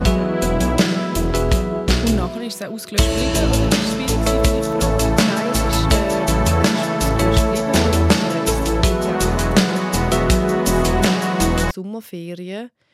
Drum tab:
CC |----------------|x---------------|----------------|----------------|
HH |x-xxx-xxx-xx----|x-xxx-xxx-xxx-xx|x-xxx-xxx-xxx-xx|x-xxx-xxx-xxx-xx|
SH |----------------|xxxxxxxxxxxxxxxx|xxxxxxxxxxxxxxxx|xxxxxxxxxxxxxxxx|
SD |----o-----o-----|----o-------o---|----o-----o-o---|----o-------o---|
BD |o-------o-o-----|o-------o-------|o-------o-------|o-------o-------|